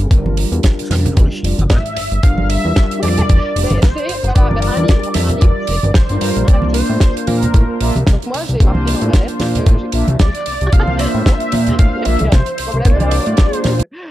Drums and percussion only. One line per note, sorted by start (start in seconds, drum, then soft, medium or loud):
0.11 kick loud
0.11 closed hi-hat medium
0.26 high conga medium
0.37 open hi-hat loud
0.52 closed hi-hat soft
0.63 kick loud
0.63 snare loud
0.63 closed hi-hat medium
0.79 closed hi-hat medium
0.91 snare medium
0.91 open hi-hat loud
0.91 high conga medium
1.05 closed hi-hat medium
1.05 low conga medium
1.17 kick loud
1.17 closed hi-hat medium
1.44 open hi-hat loud
1.59 closed hi-hat medium
1.59 high conga medium
1.70 kick loud
1.70 snare loud
1.70 closed hi-hat medium
1.86 closed hi-hat medium
1.97 open hi-hat loud
2.12 closed hi-hat soft
2.23 kick loud
2.23 closed hi-hat medium
2.38 high conga medium
2.50 open hi-hat loud
2.76 kick loud
2.76 snare loud
2.76 closed hi-hat medium
2.91 closed hi-hat medium
3.03 open hi-hat loud
3.03 high conga medium
3.17 closed hi-hat medium
3.17 low conga medium
3.29 kick loud
3.29 closed hi-hat medium
3.56 open hi-hat loud
3.70 closed hi-hat medium
3.70 high conga medium
3.82 kick loud
3.82 snare loud
3.82 closed hi-hat medium
3.98 closed hi-hat soft
4.09 open hi-hat loud
4.24 closed hi-hat medium
4.36 kick loud
4.36 closed hi-hat medium
4.51 high conga medium
4.62 open hi-hat loud
4.77 closed hi-hat medium
4.88 kick loud
4.88 snare loud
4.88 closed hi-hat medium
5.03 closed hi-hat medium
5.14 snare medium
5.14 open hi-hat loud
5.14 high conga medium
5.29 closed hi-hat medium
5.29 low conga medium
5.41 kick loud
5.41 closed hi-hat medium
5.67 open hi-hat loud
5.83 closed hi-hat soft
5.83 high conga medium
5.94 kick loud
5.94 snare loud
5.94 closed hi-hat medium
6.09 closed hi-hat medium
6.21 open hi-hat loud
6.36 closed hi-hat medium
6.48 kick loud
6.48 closed hi-hat medium
6.62 high conga medium
6.74 open hi-hat loud
7.00 kick loud
7.00 snare loud
7.00 closed hi-hat medium
7.17 closed hi-hat medium
7.27 open hi-hat medium
7.27 high conga medium
7.42 closed hi-hat medium
7.42 low conga medium
7.54 kick loud
7.54 closed hi-hat medium
7.81 open hi-hat loud
7.96 closed hi-hat soft
7.96 high conga medium
8.07 kick loud
8.07 snare loud
8.07 closed hi-hat medium
8.22 closed hi-hat soft
8.34 open hi-hat loud
8.49 closed hi-hat soft
8.60 kick loud
8.60 closed hi-hat medium
8.75 high conga medium
8.87 open hi-hat loud
9.01 closed hi-hat medium
9.13 kick medium
9.13 snare medium
9.13 closed hi-hat medium
9.28 closed hi-hat medium
9.40 snare medium
9.40 open hi-hat loud
9.40 high conga medium
9.55 closed hi-hat medium
9.55 low conga medium
9.66 kick loud
9.66 closed hi-hat medium
9.92 open hi-hat loud
10.08 closed hi-hat medium
10.08 high conga medium
10.19 kick loud
10.19 snare loud
10.19 closed hi-hat medium
10.35 closed hi-hat medium
10.46 open hi-hat loud
10.61 closed hi-hat soft
10.72 kick loud
10.72 closed hi-hat medium
10.88 high conga medium
10.99 open hi-hat loud
11.26 kick loud
11.26 snare loud
11.26 closed hi-hat medium
11.40 closed hi-hat medium
11.52 open hi-hat loud
11.52 high conga medium
11.67 closed hi-hat medium
11.67 low conga medium
11.79 kick loud
11.79 closed hi-hat medium
12.05 open hi-hat loud
12.19 closed hi-hat medium
12.19 high conga medium
12.32 kick loud
12.32 snare loud
12.32 closed hi-hat medium
12.46 closed hi-hat medium
12.58 open hi-hat loud
12.72 closed hi-hat medium
12.85 kick loud
12.85 closed hi-hat medium
13.00 closed hi-hat medium
13.00 high conga medium
13.11 open hi-hat loud
13.26 closed hi-hat soft
13.37 kick loud
13.37 snare loud
13.37 closed hi-hat medium
13.53 closed hi-hat medium
13.64 snare medium
13.64 open hi-hat loud
13.64 high conga medium
13.79 closed hi-hat medium
13.79 low conga medium